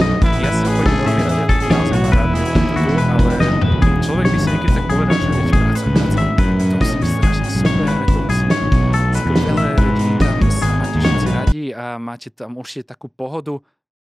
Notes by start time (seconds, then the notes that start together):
Already playing: B1 F#2 F#3 D#4
0.00 A3 D#5, snare, closed hi-hat
0.21 A1 A2 E4 B4, kick, closed hi-hat
0.33 closed hi-hat
0.43 A1 E3 B4, closed hi-hat
0.53 A1
0.64 C#4 G#4, closed hi-hat
0.75 closed hi-hat
0.86 C#2 E4 G#4 A4, kick, snare, closed hi-hat
1.06 A2 E3 E5, closed hi-hat
1.16 E2, snare, closed hi-hat
1.28 E3 G#4, closed hi-hat
1.49 C#4 A4, kick, closed hi-hat
1.60 G#4, closed hi-hat
1.70 A1 E4 C#5, snare, closed hi-hat
1.80 E2
1.91 B1 A2 F#4, closed hi-hat
2.04 closed hi-hat
2.12 E1 E2 E4 B4, kick, closed hi-hat
2.23 E1
2.34 E3 G#4, closed hi-hat
2.45 closed hi-hat
2.55 D#2 A3, kick, snare, closed hi-hat
2.66 B3
2.76 D#2 A3 F#4, closed hi-hat
2.87 E1 B3, snare
2.98 B2 B4, closed hi-hat
3.19 E3, kick, closed hi-hat
3.30 closed hi-hat
3.40 F#1 A3 D#5, snare
3.52 B3
3.62 E1 E4 B4, mid tom
3.72 floor tom
3.82 E1 E2 E3 G#4, kick, closed hi-hat
3.86 C#4 E4 G#4
4.03 C#4, closed hi-hat
4.14 B1
4.25 E4 C#5, snare, closed hi-hat
4.35 G#1
4.47 G#4 B4, closed hi-hat
4.68 E1 E4, kick, closed hi-hat
4.89 B1 C#4 G#4, closed hi-hat
5.10 F#2 C#5, snare, closed hi-hat
5.21 E1
5.32 G#2, closed hi-hat
5.44 E2
5.53 A1 A2 G#4, kick, closed hi-hat
5.75 C#4 B4, closed hi-hat
5.86 C#2
5.96 E4, snare, closed hi-hat
6.07 G#1
6.17 G#4 E5, closed hi-hat
6.38 F#2 E4 B4, kick, closed hi-hat
6.59 C#4, closed hi-hat
6.81 A2 B2 D#5, kick, snare, closed hi-hat
7.01 E2 A2 C#5, closed hi-hat
7.22 G#1 G#2 G#4, kick, closed hi-hat
7.44 C#4, closed hi-hat
7.55 B1
7.65 E4 C#5, snare, closed hi-hat
7.76 G#1
7.87 F#4 B4, closed hi-hat
8.08 G#1 E4, kick, closed hi-hat
8.29 B1 C#4 G#4, closed hi-hat
8.50 E3 C#5, snare, closed hi-hat
8.62 A1
8.72 B1 B2, kick, snare, closed hi-hat
8.93 A3 A4, closed hi-hat
9.14 E4 B4, closed hi-hat
9.25 E2
9.36 A4, snare, closed hi-hat
9.47 A1
9.57 E4 E5, closed hi-hat
9.77 G#2 B4, kick, closed hi-hat
9.99 B2, closed hi-hat
10.20 A1 A2 D#5, kick, snare, closed hi-hat
10.40 G#1 G#2 C#5, kick, closed hi-hat
10.62 G#1 B3 G#4, closed hi-hat
10.83 D#4, closed hi-hat
10.95 D#2
11.05 F#4 C#5, snare, closed hi-hat
11.16 B1
11.26 D#4 B4, closed hi-hat
11.47 G#1 B3, kick, closed hi-hat